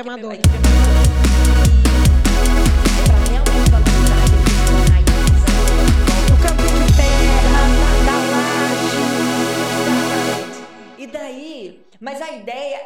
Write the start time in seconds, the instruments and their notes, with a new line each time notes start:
0.44 808-style bass B1, supersaw synth B3 D#4 A#4 C#5 F#5, kick, closed hi-hat
0.64 supersaw synth B3 D#4 A#4 C#5 F#5, snare, closed hi-hat
0.84 closed hi-hat
0.95 supersaw synth B3 D#4 A#4 C#5 F#5
1.05 kick, closed hi-hat
1.25 supersaw synth B3 D#4 A#4 C#5 F#5, snare, closed hi-hat
1.45 closed hi-hat
1.55 supersaw synth B3 D#4 A#4 C#5 F#5
1.65 kick, closed hi-hat
1.85 supersaw synth B3 D#4 A#4 C#5 F#5, snare, closed hi-hat
2.05 808-style bass E1, supersaw synth B3 E4 G#4 C#5 F#5, kick, closed hi-hat
2.25 supersaw synth B3 E4 G#4 C#5 F#5, snare, closed hi-hat
2.46 closed hi-hat
2.56 supersaw synth B3 E4 G#4 C#5 F#5
2.66 kick, snare, closed hi-hat
2.86 supersaw synth B3 E4 G#4 C#5 F#5, snare, closed hi-hat
3.06 kick, closed hi-hat
3.16 supersaw synth B3 E4 G#4 C#5 F#5
3.26 closed hi-hat
3.46 supersaw synth B3 E4 G#4 C#5 F#5, closed hi-hat
3.66 808-style bass F#1, supersaw synth B3 E4 F#4 F#5, kick, closed hi-hat
3.86 supersaw synth B3 E4 F#4 C#5 F#5, snare, closed hi-hat
4.07 closed hi-hat
4.17 supersaw synth B3 E4 F#4 C#5 F#5
4.27 kick, closed hi-hat
4.47 supersaw synth B3 E4 F#4 C#5 F#5, snare, closed hi-hat
4.67 closed hi-hat
4.77 supersaw synth B3 E4 F#4 C#5 F#5
4.87 kick, closed hi-hat
5.07 808-style bass E1, supersaw synth B3 E4 G#4 C#5 F#5, snare, closed hi-hat
5.27 supersaw synth B3 E4 G#4 C#5 F#5, kick, closed hi-hat
5.47 supersaw synth B3 E4 G#4 C#5 F#5, snare, closed hi-hat
5.68 closed hi-hat
5.78 supersaw synth B3 E4 G#4 C#5 F#5
5.88 kick, snare, closed hi-hat
6.08 supersaw synth B3 E4 G#4 C#5 F#5, snare, closed hi-hat
6.28 kick, closed hi-hat
6.38 supersaw synth B3 E4 G#4 C#5 E5
6.48 closed hi-hat
6.58 supersaw synth B3 E4 G#4 C#5 E5
6.68 closed hi-hat
6.88 808-style bass E1, supersaw synth B3 E4 G#4 C#5 F#5, kick, crash